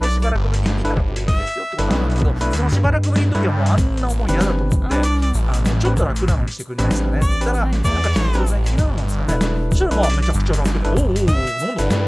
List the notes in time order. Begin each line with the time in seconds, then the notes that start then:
Already playing: B1
0.03 D5, closed hi-hat
0.22 D5, closed hi-hat
0.35 G1
0.54 closed hi-hat
0.66 snare, closed hi-hat
0.85 G1 D4 E4 A4 B4, closed hi-hat
0.97 kick, cross-stick
1.16 closed hi-hat
1.28 E5, kick, closed hi-hat
1.47 closed hi-hat
1.78 G1 D4 E4 A4 B4, closed hi-hat
1.91 B1, cross-stick, snare, closed hi-hat
2.10 closed hi-hat
2.11 closed hi-hat
2.16 closed hi-hat
2.18 closed hi-hat
2.20 kick, closed hi-hat
2.41 B1 D4 E4 A4 B4, closed hi-hat
2.53 D2, closed hi-hat
2.72 G2, snare, closed hi-hat
2.84 kick
3.03 closed hi-hat
3.16 snare, closed hi-hat
3.35 G2 D4 E4 A4 B4, cross-stick, closed hi-hat
3.66 closed hi-hat
3.78 A1, kick, closed hi-hat, shaker
3.97 closed hi-hat
4.10 shaker
4.28 G1 C4 D4 G4 B4, closed hi-hat, shaker
4.41 cross-stick, snare, closed hi-hat, shaker
4.71 kick, shaker
4.91 C2 C4 D4 G4 B4, closed hi-hat, shaker
5.03 D5, closed hi-hat, shaker
5.22 D5, closed hi-hat
5.34 A1, shaker
5.54 closed hi-hat, shaker
5.66 snare, closed hi-hat, shaker
5.85 A1 C4 D4 G4 B4, closed hi-hat
5.97 kick, cross-stick, shaker
6.16 closed hi-hat, shaker
6.28 kick, closed hi-hat, shaker
6.48 closed hi-hat
6.59 shaker
6.78 A1 C4 D4 G4 B4, closed hi-hat, shaker
6.91 A1, snare, closed hi-hat, shaker
7.22 D5, kick, shaker
7.41 C4 D4 G4 B4, closed hi-hat, shaker
7.54 shaker
7.73 snare, closed hi-hat
7.84 E2 D5, kick, shaker
8.03 closed hi-hat, shaker
8.16 A1, snare, closed hi-hat, shaker
8.35 C4 D4 G4 B4, cross-stick, closed hi-hat
8.47 shaker
8.66 closed hi-hat, shaker
8.78 G1, kick, closed hi-hat, shaker
8.98 closed hi-hat
9.09 shaker
9.28 E1 D4 E4 A4 B4, closed hi-hat, shaker
9.41 cross-stick, snare, closed hi-hat, shaker
9.72 kick, shaker
9.91 B1 D4 E4 A4 B4, closed hi-hat, shaker
10.03 D5, closed hi-hat, shaker
10.10 closed hi-hat
10.14 closed hi-hat
10.22 D5, closed hi-hat
10.24 closed hi-hat
10.30 G1, closed hi-hat, shaker
10.53 closed hi-hat, shaker
10.65 snare, closed hi-hat, shaker
10.85 G1 D4 E4 A4 B4, closed hi-hat
10.97 kick, cross-stick, shaker
11.16 closed hi-hat, shaker
11.28 E5, kick, closed hi-hat, shaker
11.47 closed hi-hat, shaker
11.59 shaker
11.78 G1 D4 E4 A4 B4, closed hi-hat, shaker
11.90 G2, snare, closed hi-hat, shaker